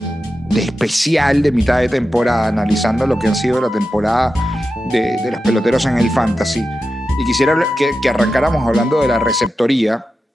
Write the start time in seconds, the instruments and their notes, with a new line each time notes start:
Already playing: fretless electric bass E2, flute G5
0.23 fretless electric bass E1, snare, closed hi-hat
0.50 fretless electric bass B1, snare, closed hi-hat
0.78 closed hi-hat
1.06 closed hi-hat
1.19 fretless electric bass E1
1.33 closed hi-hat
1.46 fretless electric bass G1
1.60 fretless electric bass E1, kick, closed hi-hat
1.88 closed hi-hat
2.01 fretless electric bass E2
2.15 flute E5, snare, closed hi-hat
2.29 fretless electric bass E2
2.43 flute G5, closed hi-hat
2.58 flute F#5
2.70 fretless electric bass E2, flute F#5, snare, closed hi-hat
2.85 flute G5
2.97 fretless electric bass E1, snare, closed hi-hat
3.12 flute A5
3.25 fretless electric bass G1, flute G5, snare, closed hi-hat
3.53 flute C6, closed hi-hat
3.67 flute B5
3.81 snare, closed hi-hat
3.94 fretless electric bass E1
4.08 closed hi-hat
4.21 fretless electric bass E1
4.35 fretless electric bass A1, flute B5, kick, closed hi-hat
4.54 flute G5
4.63 kick, closed hi-hat
4.71 flute A5
4.76 fretless electric bass A2
4.90 flute F#5, closed hi-hat
5.04 fretless electric bass A2
5.17 snare, closed hi-hat
5.26 flute G5
5.45 fretless electric bass A2, flute A5, snare, closed hi-hat
5.72 fretless electric bass A1, closed hi-hat
5.80 flute G5
5.99 fretless electric bass E2, flute A5, snare, closed hi-hat
6.18 flute C5
6.27 fretless electric bass E2, closed hi-hat
6.36 flute E5
6.54 fretless electric bass D2, flute G5, closed hi-hat
6.81 fretless electric bass C2, flute A5, closed hi-hat
7.08 fretless electric bass C2, flute B5, kick, closed hi-hat
7.37 closed hi-hat
7.50 fretless electric bass C3
7.64 closed hi-hat
7.91 fretless electric bass C2, closed hi-hat
8.19 flute C6, snare, closed hi-hat
8.32 fretless electric bass C2
8.46 fretless electric bass C2, kick, closed hi-hat
8.73 flute B5, snare, closed hi-hat
9.01 fretless electric bass C2, closed hi-hat
9.29 snare, closed hi-hat
9.43 fretless electric bass B1